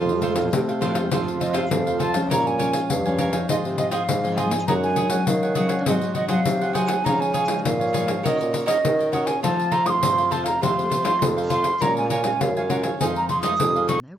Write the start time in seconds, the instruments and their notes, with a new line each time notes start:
Already playing: bassoon F2, nylon-string guitar F2 F3 A3 C4, trombone F3, cavaquinho F4 A4 C5 F5
0.09 pandeiro
0.22 nylon-string guitar F3 A3 C4, cavaquinho F4 A4 C5 F5, pandeiro
0.35 bassoon F2, cavaquinho A4 C5 F5, pandeiro
0.52 bassoon C3, nylon-string guitar C3, trombone A3, pandeiro
0.69 cavaquinho A4 C5 F5, pandeiro
0.81 nylon-string guitar F3 A3 C4, cavaquinho F4 A4 C5 F5, pandeiro
0.94 bassoon C3, cavaquinho A4 C5 F5, pandeiro
1.11 nylon-string guitar F2 F3 A3 C4, trombone F3, bassoon F3, cavaquinho F4 A4 C5 F5, pandeiro
1.28 pandeiro
1.40 cavaquinho F4 A4 C5 F5, flute D#5, pandeiro
1.53 bassoon C3, cavaquinho F4 A4 C5 F5, flute F5, pandeiro
1.71 bassoon F2, nylon-string guitar C3 F3 A3 C4, trombone F3, pandeiro
1.86 cavaquinho A4 C5 F5, pandeiro
1.99 cavaquinho F4 A4 C5 F5, flute A5, pandeiro
2.13 nylon-string guitar F3 G#3 C#4, cavaquinho A4 C5 F5, pandeiro
2.30 bassoon A#2, nylon-string guitar A#2, cavaquinho A#4 C#5 F5 G#5, flute A#5, pandeiro
2.47 flute G#5, pandeiro
2.59 nylon-string guitar F3 G#3 C#4, cavaquinho A#4 C#5 F5 G#5, pandeiro
2.73 cavaquinho C#5 F5 G#5, pandeiro
2.90 nylon-string guitar F2, bassoon G2, flute F5, pandeiro
3.06 nylon-string guitar F3 G#3 C#4, cavaquinho C#5 F5 G#5, pandeiro
3.18 cavaquinho A#4 C#5 F5 G#5, pandeiro
3.32 nylon-string guitar F3 C4 D#4, cavaquinho C#5 F5 G#5, pandeiro
3.49 bassoon G#2, nylon-string guitar G#2, cavaquinho F4 G#4 C5 D#5, flute D#5, pandeiro
3.65 bassoon C3, pandeiro
3.77 nylon-string guitar F3 C4 D#4, cavaquinho F4 G#4 C5 D#5, flute D#5, pandeiro
3.91 cavaquinho F4 G#4 C5 D#5, flute F5 G5, pandeiro
4.08 nylon-string guitar G#2, bassoon G#2, pandeiro
4.24 nylon-string guitar F3 C4 D#4, cavaquinho G#4 C5 D#5, pandeiro
4.37 cavaquinho F4 G#4 C5 D#5, flute G#5, pandeiro
4.50 cavaquinho G#4 C5 D#5, pandeiro
4.67 bassoon F#2, nylon-string guitar F#2 F#3 G#3 C#4, cavaquinho F#4 G#4 C#5 F#5, flute A#5, pandeiro
4.83 flute G#5, pandeiro
4.96 cavaquinho F#4 G#4 C#5 F#5, pandeiro
5.10 nylon-string guitar F#3 G#3 C#4, cavaquinho G#4 C#5 F#5, pandeiro
5.26 nylon-string guitar C#3, bassoon D#3, flute F5, pandeiro
5.43 cavaquinho G#4 C#5 F#5, pandeiro
5.55 nylon-string guitar F#3 G#3 C#4, cavaquinho F#4 G#4 C#5 F#5, pandeiro
5.68 cavaquinho G#4 C#5 F#5, pandeiro
5.86 bassoon G#2, nylon-string guitar G#2 F#3 C4 D#4, cavaquinho F#4 G#4 C5 F#5, flute D#5 F5, pandeiro
6.02 pandeiro
6.14 cavaquinho F#4 G#4 C5 F#5, flute D#5, pandeiro
6.28 nylon-string guitar F#3 C4 D#4, cavaquinho F#4 G#4 C5 F#5, flute F5, pandeiro
6.46 bassoon C3, nylon-string guitar D#3, pandeiro
6.61 cavaquinho G#4 C5 F#5, pandeiro
6.73 nylon-string guitar F#3 C4 D#4, cavaquinho F#4 G#4 C5 F#5, flute G#5, pandeiro
6.87 cavaquinho G#4 C5 F#5, pandeiro
7.05 bassoon C#3, nylon-string guitar C#3 F3 G#3 D#4, cavaquinho D#4 G#4 C#5 F5, flute A#5, pandeiro
7.21 flute G#5, pandeiro
7.33 cavaquinho D#4 G#4 C#5 F5, pandeiro
7.47 nylon-string guitar F3 G#3 D#4, cavaquinho G#4 C#5 F5, pandeiro
7.65 nylon-string guitar G#2, bassoon A#2, flute F5, pandeiro
7.79 cavaquinho G#4 C#5 F5, pandeiro
7.93 nylon-string guitar F3 G#3 D#4, cavaquinho D#4 G#4 C#5 F5, pandeiro
8.06 cavaquinho G#4 C#5 F5, pandeiro
8.23 nylon-string guitar D#3 A#3 C#4 F#4, bassoon D#3, cavaquinho F#4 A#4 C#5 D#5, flute F5, pandeiro
8.29 flute D#5
8.41 bassoon A#2, pandeiro
8.52 cavaquinho F#4 A#4 C#5 D#5, pandeiro
8.66 nylon-string guitar A#3 C#4 F#4, cavaquinho F#4 A#4 C#5 D#5, flute D#5, pandeiro
8.84 nylon-string guitar A#2, bassoon D#3, pandeiro
8.99 cavaquinho A#4 C#5 D#5, pandeiro
9.12 nylon-string guitar A#3 C#4 F#4, cavaquinho F#4 A#4 C#5 D#5, flute F#5, pandeiro
9.26 cavaquinho A#4 C#5 D#5, flute G#5, pandeiro
9.43 nylon-string guitar F3 A3 C4 F4, bassoon F3, cavaquinho F4 A4 C5 F5, flute A5, pandeiro
9.60 pandeiro
9.71 cavaquinho F4 A4 C5 F5, flute A#5, pandeiro
9.85 nylon-string guitar A3 C4 F4, cavaquinho A4 C5 F5, flute D#6, pandeiro
9.90 flute C6
10.03 nylon-string guitar C3, bassoon F3, pandeiro
10.17 cavaquinho A4 C5 F5, pandeiro
10.31 nylon-string guitar A3 C4 F4, cavaquinho F4 A4 C5 F5, flute A5, pandeiro
10.44 cavaquinho A4 C5 F5, flute A#5, pandeiro
10.61 bassoon C3, nylon-string guitar F3 A3 C4 F4, cavaquinho F4 A4 C5 F5, flute C6, pandeiro
10.78 bassoon C3, pandeiro
10.90 cavaquinho F4 A4 C5 F5, pandeiro
11.04 nylon-string guitar A3 C4 F4, cavaquinho F4 A4 C5 F5, pandeiro
11.21 bassoon F2, nylon-string guitar C3, pandeiro
11.37 cavaquinho A4 C5 F5, pandeiro
11.50 nylon-string guitar A3 C4 F4, cavaquinho F4 A4 C5 F5, flute C6, pandeiro
11.63 cavaquinho A4 C5 F5, pandeiro
11.81 nylon-string guitar A#2 G#3 C#4 F4, bassoon A#2, cavaquinho A#4 C#5 F5 G#5, flute A#5, pandeiro
11.97 flute G#5, pandeiro
12.10 cavaquinho A#4 C#5 F5 G#5, flute G#5, pandeiro
12.23 nylon-string guitar G#3 C#4 F4, cavaquinho C#5 F5 G#5, pandeiro
12.41 bassoon F#2, flute F5, pandeiro
12.57 cavaquinho C#5 F5 G#5, flute F5, pandeiro
12.69 nylon-string guitar G#3 C#4 F4, cavaquinho A#4 C#5 F5 G#5, flute F#5, pandeiro
12.83 cavaquinho C#5 F5 G#5, pandeiro
13.00 nylon-string guitar F2 D#3 G#3 C4, bassoon F2, cavaquinho D#4 G#4 C5 F5, flute G#5, pandeiro
13.16 flute A#5, pandeiro
13.29 cavaquinho D#4 G#4 C5 F5, flute C6, pandeiro
13.42 nylon-string guitar D#3 G#3 C4, cavaquinho D#4 G#4 C5 F5, flute D#6, pandeiro
13.59 bassoon F2, nylon-string guitar C3, pandeiro
13.76 cavaquinho G#4 C5 F5, pandeiro
13.88 nylon-string guitar D#3 G#3 C4, cavaquinho D#4 G#4 C5 F5, flute C#6, pandeiro